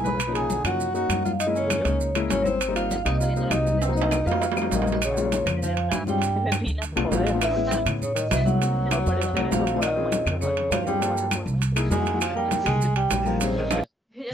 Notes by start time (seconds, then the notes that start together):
Already playing: B1 G#3 A#3 D#4 E4
0.04 B4 B5, high conga, maracas
0.20 high conga, high timbale, claves, maracas
0.27 F3 A#3 C#4 D#4
0.34 G#4 G#5, high conga, high timbale, maracas
0.50 high conga, maracas
0.64 F#2 F3 A#3 C#4 D#4 F#4 F#5, high timbale, claves, maracas
0.80 high conga, maracas
0.94 F#3 A#3 C#4 D#4 F#4 F#5, high conga, maracas
1.09 F#2, high conga, high timbale, claves, maracas
1.25 F4 F5, high conga, maracas
1.40 D#4 D#5, high conga, high timbale, maracas
1.46 G#3 A#3 C#4 E4
1.55 C#4 C#5, high conga, maracas
1.70 high conga, high timbale, claves, maracas
1.85 C#2 G#3 A#3 C#4 D#4, high conga, high timbale, maracas
2.01 high conga, maracas
2.15 G#3 A#3 C#4 E4, high conga, high timbale, claves, maracas
2.29 G#1 C#4 C#5, high conga, high timbale, low timbale, maracas
2.44 C4 C5, high conga, maracas
2.61 high conga, high timbale, claves, maracas
2.68 G3 A#3 C4 D#4
2.76 F4 F5, high conga, high timbale, maracas
2.91 high conga, maracas
3.04 C2 G3 A#3 C4 D#4 D#5, high timbale, claves, maracas
3.20 F4 F5, high conga, maracas
3.36 G3 A#3 C4 D#4, high conga, maracas
3.50 C2 D#4 D#5, high conga, high timbale, low timbale, claves, maracas
3.67 high conga, maracas
3.81 C4 C5, high timbale, maracas
3.89 F#3 A#3 C4 D#4
3.96 D#4 D#5, high conga, maracas
4.02 high timbale
4.11 high conga, high timbale, claves, maracas
4.26 F2 F#3 A#3 C4 D#4 F4 F5, high conga, maracas
4.31 low timbale
4.42 high conga, low timbale, maracas
4.52 low timbale
4.56 G3 A3 C4 D#4, high conga, claves, maracas
4.62 low timbale
4.71 A#1 D#3 D#5, high conga, low timbale, maracas
4.82 low timbale
4.87 high conga, maracas
4.92 low timbale
5.02 C#3 C#5, high timbale, claves, maracas
5.17 G#3 A#3 C#4 F4, high conga, maracas
5.32 high conga, high timbale, low timbale, maracas
5.46 F2, high conga, low conga, high timbale, claves, maracas
5.63 F3 F5, high conga, low conga, maracas
5.77 high conga, high timbale
5.91 G2, high conga, high timbale, low timbale, claves, maracas
6.07 G3 G#3 C4 C#4 F4 G5, high conga, maracas
6.22 high timbale, maracas
6.38 high conga
6.52 high conga, high timbale, low timbale, claves, maracas
6.66 D2, high conga, maracas
6.82 high conga, high timbale, maracas
6.96 B1 A3 B3 D4 F4, high conga, high timbale, claves
7.11 A1 F3 A3 B3 D4 E4 F5, high conga, low timbale, maracas
7.18 A3 B3 D4 F4
7.27 high timbale, maracas
7.34 A3 B3 D4 F4
7.41 E3 E5, high conga, high timbale, claves, maracas
7.56 G#3 B3 C#4 E4, high conga
7.71 high conga, high timbale, low timbale, maracas
7.86 A2, high conga, low conga, high timbale, claves, maracas
8.01 C#3 C#5, high conga, low conga, maracas
8.15 D#3 D#5, high conga, high timbale, maracas
8.30 C2 E3 E5, high conga, high timbale, low timbale, claves, maracas
8.45 F#3 G#3 B3 C#4 E4 F#5, high conga, maracas
8.61 A#3 C4 D#4 F#4, high timbale, maracas
8.76 high conga
8.91 high conga, high timbale, low timbale, claves, maracas
9.06 F2, high conga, maracas
9.21 high conga, high timbale, maracas
9.36 C2 A3 C4 D#4 F#4, high conga, high timbale, claves
9.50 A#1 F3 A3 C4 D#4 F#4 F5, high conga, low timbale, maracas
9.58 A3 C4 D#4 F#4
9.67 high conga, high timbale, maracas
9.73 D3 A3 C4 D#4 F4 D5
9.80 D#3 D#5, high conga, high timbale, claves, maracas
9.96 C4 C#4 F4 G#4, high conga
10.12 high conga, high timbale, low timbale, maracas
10.26 F2, high conga, low conga, high timbale, claves, maracas
10.40 C#3 C#5, high conga, low conga, maracas
10.57 high conga, high timbale
10.71 G2 F3 F5, high conga, high timbale, low timbale, claves, maracas
10.86 G3 C4 C#4 F4 G#4 G5, high conga, maracas
11.01 A#3 D4 F4 A4, high conga, high timbale, maracas
11.17 high conga, maracas
11.31 high conga, high timbale, low timbale, claves, maracas
11.46 C2, high conga, maracas
11.62 high conga, high timbale, maracas
11.76 A#3 D#4 E4 G#4, high conga, high timbale, claves, maracas
11.90 F2 G#3 A#3 D#4 E4 A#4 G#5, high conga, low timbale, maracas
11.98 A#3 D#4 E4 F#4
12.06 high conga, high timbale, maracas
12.13 A#3 D#4 E4 F#4
12.21 F3 F5, high conga, high timbale, claves, maracas
12.35 G3 A#3 D#4 G4 A#4 G5, high conga
12.51 high conga, high timbale, low timbale, maracas
12.66 C2 G#3 G#5, high conga, low conga, high timbale, claves, maracas
12.82 high conga, maracas
12.96 G3 G5, high conga, high timbale
13.10 A#1, high conga, high timbale, low timbale, claves, maracas
13.25 F3 A#3 D#4 G4 A#4 F5, high conga, maracas
13.40 C3 C4 C#4 D#4 G#4 C5, high conga, high timbale, maracas
13.56 D#3 D#5
13.71 F3 F5, high conga, high timbale, claves, maracas